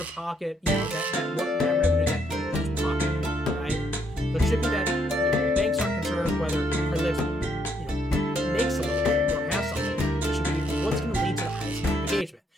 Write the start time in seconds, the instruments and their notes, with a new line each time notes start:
0.66 upright bass A1, nylon-string guitar G3 A3 D4, flute E4, cuban tres G4 A4 D5, low bongo, high conga, long guiro, claves, maracas
0.90 flute A4, cuban tres C5
1.13 nylon-string guitar D3 A3 C4 F4, cuban tres F4, high bongo, high conga, maracas
1.36 nylon-string guitar A3 C4 F4, flute A4, cuban tres D5, high bongo, high conga, maracas
1.59 nylon-string guitar D3 A3 C4 F4, cuban tres A4, high bongo, high conga, claves, maracas
1.83 upright bass E2, high bongo, maracas
2.06 flute A#4, cuban tres E5, muted nylon-string guitar stroke, high bongo, high conga, low conga, claves, maracas
2.29 nylon-string guitar G3 D4 E4, flute A4, cuban tres A#4 C5, high conga, maracas
2.52 upright bass D2, nylon-string guitar D3 G3 D4 E4, flute G4, cuban tres A#4, high bongo, low bongo, high conga, maracas
2.76 nylon-string guitar G3 D4 E4, flute F4, cuban tres A4, high bongo, maracas
3.00 nylon-string guitar D3 F3 A3 D4 E4, high bongo, high conga, claves, maracas
3.22 nylon-string guitar A3 D4 E4, flute F4, cuban tres A4 E5, high bongo, high conga, maracas
3.46 nylon-string guitar D3 F3 A3 D4, high bongo, high conga, maracas
3.69 upright bass A1, cuban tres G4, high bongo, high conga, claves, maracas
3.93 muted nylon-string guitar stroke, high bongo, high conga, maracas
4.16 upright bass C2, nylon-string guitar G3 D4 E4, cuban tres A4, high conga, maracas
4.39 upright bass D2, nylon-string guitar D3 G3 D4 E4, flute E4, cuban tres A4, high bongo, low bongo, high conga, claves, maracas
4.62 nylon-string guitar G3 D4 E4, flute A4, cuban tres C5 F5, high bongo, high conga, maracas
4.86 nylon-string guitar D3 A3 C4 F4, cuban tres F4, high bongo, high conga, maracas
5.09 nylon-string guitar A3 C4 F4, flute A4, cuban tres D5, high bongo, high conga, maracas
5.33 nylon-string guitar D3 A3 C4 F4, cuban tres A4, high bongo, high conga, claves, maracas
5.56 upright bass E2, high bongo, maracas
5.79 flute A#4, cuban tres E5, muted nylon-string guitar stroke, high bongo, high conga, low conga, claves, maracas
6.02 nylon-string guitar G3 D4 E4, flute A4, cuban tres A#4 C5, high conga, maracas
6.25 upright bass D2, nylon-string guitar D3 G3 D4 E4, flute G4, cuban tres A#4, high bongo, low bongo, high conga, maracas
6.49 nylon-string guitar G3 D4 E4, flute F4, cuban tres A4, high bongo, high conga, maracas
6.72 nylon-string guitar D3 F3 A3 D4 E4, high bongo, high conga, claves, maracas
6.95 nylon-string guitar A3 D4 E4, flute F4, cuban tres A4 E5, high bongo, high conga, maracas
7.18 nylon-string guitar D3 F3 A3 D4, high bongo, high conga, maracas
7.41 upright bass A1, cuban tres G4, high bongo, high conga, claves, maracas
7.65 muted nylon-string guitar stroke, high bongo, high conga, maracas
7.88 upright bass C2, nylon-string guitar G3 D4 E4, cuban tres A4, high conga, maracas
8.11 upright bass D2, nylon-string guitar D3 G3 D4 E4, flute E4, cuban tres A4, high bongo, low bongo, high conga, claves, maracas
8.35 nylon-string guitar G3 D4 E4, flute A4, cuban tres C5 F5, high bongo, high conga, maracas
8.59 nylon-string guitar D3 A3 C4 F4, cuban tres F4, high bongo, high conga, long guiro, maracas
8.81 nylon-string guitar A3 C4 F4, flute A4, cuban tres D5, high bongo, high conga, maracas
9.05 nylon-string guitar D3 A3 C4 F4, cuban tres A4, high bongo, high conga, short guiro, claves, maracas
9.28 upright bass E2, high bongo, short guiro, maracas
9.51 flute A#4, cuban tres E5, muted nylon-string guitar stroke, high bongo, high conga, low conga, long guiro, claves, maracas
9.75 nylon-string guitar G3 D4 E4, flute A4, cuban tres A#4 C5, high conga, low conga, maracas
9.98 upright bass D2, nylon-string guitar D3 G3 D4 E4, flute G4, cuban tres A#4, high bongo, low bongo, high conga, short guiro, maracas
10.21 nylon-string guitar G3 D4 E4, flute F4, cuban tres A4, high bongo, high conga, short guiro, maracas
10.45 nylon-string guitar D3 F3 A3 D4 E4, high bongo, high conga, long guiro, claves, maracas
10.68 nylon-string guitar A3 D4 E4, flute F4, cuban tres A4 E5, high bongo, high conga, maracas
10.91 nylon-string guitar D3 F3 A3 D4, high bongo, high conga, short guiro, maracas
11.14 upright bass A1, cuban tres G4, high bongo, high conga, short guiro, claves, maracas
11.37 muted nylon-string guitar stroke, high bongo, high conga, long guiro, maracas
11.61 nylon-string guitar G3 D4 E4, cuban tres A4, high conga, maracas
11.83 upright bass D2, nylon-string guitar D3 G3 D4 E4, flute E4, cuban tres A4, high bongo, low bongo, high conga, short guiro, claves, maracas
12.07 nylon-string guitar G3 D4 E4, flute A4, cuban tres C5 F5, high bongo, short guiro, maracas